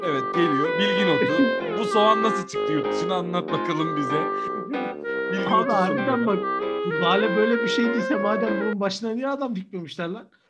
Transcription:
X:1
M:2/4
L:1/16
Q:1/4=96
K:none
V:1 name="Clarinet"
G2 G2 B4 | c2 _A2 G3 z | _A2 A2 z2 F2 | G6 z2 |
_B3 c _d2 c B | _A G A2 _B2 c2 | _B3 c _d2 c B |]
V:2 name="Nylon-string guitar"
z2 [G,B,D] z3 [G,B,D] z | z2 [_A,CF] z3 [A,CF] z | z2 [_A,C_E] z3 [A,CE] z | z2 [G,B,D] z3 [G,B,D] z |
z2 [G,CE] z3 [G,CG] z | z2 [G,CE] z3 [G,CE] z | z2 [_A,_DF] z3 [A,DE] z |]
V:3 name="Tuba" clef=bass
G,,,4 G,,,4 | F,,,4 C,,4 | _A,,,4 _E,,4 | G,,,4 B,,,2 F,, D,, |
C,,4 G,,4 | C,,4 C,,4 | _D,,4 _A,,,4 |]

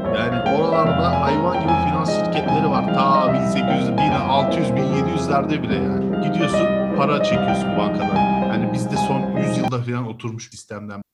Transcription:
X:1
M:4/4
L:1/8
Q:"Swing" 1/4=148
K:Fm
V:1 name="Grand piano"
d f g =e f a b g | a c e g [ga] g f e | =e f g a g e c G | A2 z4 f =d |
e G [=Bc] e (3f g f e g | a c z2 a c e g |]
V:2 name="Grand piano" clef=bass
B,,,2 [A,B,D] z [F,,,F,,]2 [A,B,D] z | [F,,F,]2 [F,A,E] z [C,,C,]2 [F,A,E] z | C,,2 [=E,B,C] z G,,,2 [E,B,C] z | F,,2 [F,A,E] z [C,,C,]2 [F,A,E] z |
C,,2 [F,A,E] z C,,2 [F,A,E] z | C,,2 [F,A,E] z C,,2 [F,A,E] z |]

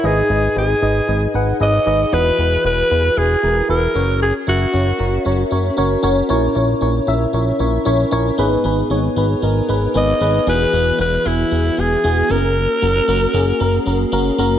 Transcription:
X:1
M:4/4
L:1/8
Q:1/4=115
K:G#m
V:1 name="Alto saxophone"
G2 G3 z d2 | B2 B2 G2 A2 | G F4 z3 | z8 |
z6 d2 | B2 B E2 G2 A- | A6 z2 |]
V:2 name="FM electric piano"
[DGBd] [DGBd] [DGBd] [DGBd] [DGBd] [DGBf] [DGBd] [DGBd] | [EFGB] [EFGB] [EFGB] [EFGB] [EFGB] [EFGA] [EFGB] [CFAc]- | [CFAc] [CFAe] [CFAc] [CFAc] [CFAc] [CFAc] [CFAc] [CFAc] | [CEAc] [CEAc] [CEAc] [CEAe] [CEAc] [CEAc] [CEAc] [CEAc] |
[B,DGB] [B,DGB] [B,DGc] [B,DGB] [B,DGA] [B,DGB] [B,DGB] [B,DGB] | [B,EFG] [B,EFG] [B,EFB] [B,EFG] [B,EFG] [B,EFG] [B,EFG] [A,CFA]- | [A,CFA] [A,CFA] [A,CFA] [A,CFG] [A,CFA] [A,CFA] [A,CFA] [A,CFA] |]
V:3 name="FM electric piano" clef=bass
G,,3 z4 z | E,3 z4 z | z8 | A,,3 z4 z |
G,,3 z4 z | E,3 z4 z | z8 |]
V:4 name="Analog synth bass" clef=bass
G,,, G,,, G,,, G,,, G,,, G,,, G,,, G,,, | E,,, E,,, E,,, E,,, E,,, E,,, E,,, F,,,- | F,,, F,,, F,,, F,,, F,,, F,,, F,,, F,,, | A,,, A,,, A,,, A,,, A,,, A,,, A,,, A,,, |
G,,, G,,, G,,, G,,, G,,, G,,, G,,, G,,, | E,,, E,,, E,,, E,,, E,,, E,,, E,,, F,,,- | F,,, F,,, F,,, F,,, F,,, F,,, F,,, F,,, |]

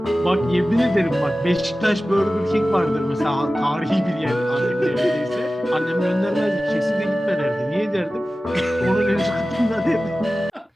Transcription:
X:1
M:6/8
L:1/8
Q:3/8=57
K:Emix
V:1 name="Pan flute"
G2 e c2 B | A4 z2 | B2 ^d d B c | d4- d z |
B2 e e2 d |]
V:2 name="Grand piano"
E,, B,, E, B, E, G, | F,, C, A, E [A,f] [Ce] | B,, F, B, F B, ^D | D, A, D A D F |
E,, B,, E, B, E, G, |]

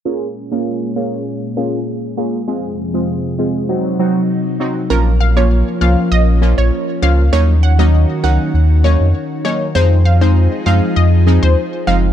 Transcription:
X:1
M:4/4
L:1/16
Q:1/4=99
K:Bbm
V:1 name="Synth pluck"
z16 | z16 | B z f d2 z f2 e z2 d z2 f z | d z g e2 z g2 z2 d z3 d z |
c z f c2 z f2 e z2 c z2 f z |]
V:2 name="Synth stab"
[B,DFA] z2 [B,DFA]3 [B,DFA]2 z2 [B,DFA] z3 [B,DFA] z | [A,CFA] z2 [A,CFA]3 [A,CFA]2 [G,CEG]2 [G,CEG] z3 [G,CEG] z | [F,B,DF] z2 [F,B,DF]3 [F,B,DF]2 z2 [F,B,DF] z3 [F,B,DF] z | [G,B,DE] z2 [G,B,DE]3 [G,B,DE]2 z2 [G,B,DE] z3 [G,B,DE] z |
[F,A,CE] z2 [F,A,CE]3 [F,A,CE]2 z2 [F,A,CE] z3 [F,A,CE] z |]
V:3 name="Analog synth pad" clef=bass
[B,,A,D]16 | [F,,C,]8 [G,E]8 | [F,B,D]16 | [E,G]16 |
[F,EA]16 |]
V:4 name="Sub bass" clef=bass
z16 | z16 | B,,,4- B,,, z C,, z B,,,3 B,,, z2 D,,2 | E,,4- E,, z D,, z E,,3 F,, z4 |
F,,4- F,, z G,, z F,,3 E,, z2 G,,,2 |]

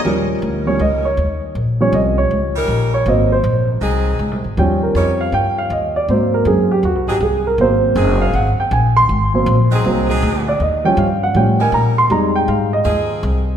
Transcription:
X:1
M:4/4
L:1/8
Q:"Swing" 1/4=159
K:Ebmix
V:1 name="Grand piano"
z3 d e d2 z | z d e d2 z2 d | e c2 z4 z | g B d f g f e =d |
c B A G _G =G A B | c3 f _g =g a c'- | c'4 z3 =d | e g f _g =g a b c' |
b g f e3 z2 |]
V:2 name="Grand piano" clef=bass
[F,G,D]3 [F,G,D] z4 | z [F,G,D]6- [F,G,D] | [_G,B,C] z6 z | [F,G,D]8 |
[_G,B,C]3 z4 z | [_G,B,C]3 z4 z | z [_G,B,C] z2 [G,B,C] z3 | z [F,G,D] z2 [F,G,D] z3 |
[G,A,E]3 z4 z |]
V:3 name="Saxophone section"
[G,DEB]4- [G,DEB] z3 | z4 z [G,DEB]3 | z4 [_G,CEA]3 z | z2 [G,DEB] z4 z |
z4 z [_G,CEA] z2 | z2 [_G,CEA]3 z3 | z3 [_G,CEA]2 [G,CEA]3 | z4 z [G,DEB]3 |
z4 [F,CEA]3 z |]
V:4 name="Upright bass" clef=bass
E,,2 =D,,2 _D,,2 E,,2 | B,,,2 C,,2 D,,2 B,,,2 | A,,,2 B,,,2 C,,2 (3D,, C,, A,,, | E,,2 F,,2 G,,2 E,,2 |
A,,2 _G,,2 (3E,, C,, A,,, C,,2 | A,,,2 _G,,,2 A,,, z B,,,2 | A,,,2 B,,,2 C,,2 =D,,2 | E,,2 G,,2 =A,,2 B,,2 |
F,,2 A,,2 E,,2 C,,2 |]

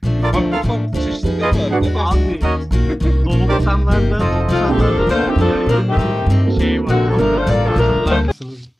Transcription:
X:1
M:4/4
L:1/8
Q:"Swing" 1/4=202
K:Bb
V:1 name="Trumpet section"
z [FABd] z [FABf] z4 | z [F_A_ce] z [_GAd_g] z4 | [_GB_de] z6 [=GBc=d] | z4 [FAce]3 z |
z8 | z8 | z8 |]
V:2 name="Grand piano"
z2 [DFAc] z3 [DFAc] z | [EG_A_c] z2 [D_GAc] z4 | z6 z [DEGB] | z6 z [B,,CDFA] |
z3 [CDFA]3 z2 | z3 [B,C_GA]3 z2 | [B,DFA] z6 z |]
V:3 name="Saxophone section"
z8 | z8 | z8 | z6 [A,CEF] [E,A,CG] |
[F,CDA] [F,CDB] [A,DFc] [E,A,CG] [F,CDA]2 [F,CDB] [E,A,CG]- | [E,A,CG]3 z3 [D,A,C^F] [^F,CDA] | [F,A,DB] [A,DFc] [B,FAd] [F,B,DA] [F,A,DB]2 [A,DFc] [_G,_DF_A] |]
V:4 name="Steel-string acoustic guitar"
[B,,F,A,D] z [B,,F,A,D] z [B,,F,A,D] z [B,,F,A,D] z | [F,_CE_A] z [F,CEA] z [=E,^G,D^F] z [E,G,DF] z | [E,B,_D_G] z [E,B,DG] z [E,B,DG] z [E,B,DG] z | [C,B,EG] z [C,B,EG] z [F,CEA] z [F,CEA] z |
[B,DAc] z [B,DAc] z [B,DAc] z [B,DAc] z | [A,,G,CE] z [A,,G,CE] z [D,B,C^F] z [D,B,CF] z | [G,B,FA] z [G,B,FA] z [G,B,FA] z [G,B,FA] z |]
V:5 name="Upright bass" clef=bass
B,,,2 D,,2 A,,2 D,, z | F,,2 _A,,2 =E,,2 _D,, z | E,,2 B,,, z C,,2 B,,,2 | C,,2 G,,,2 F,,,2 C,,2 |
(3B,,, A,,, F,,, D,, z F,, z B,,2 | A,,2 G,,2 D,,2 B,,,2 | G,,,2 A,,,2 B,,, z D,,2 |]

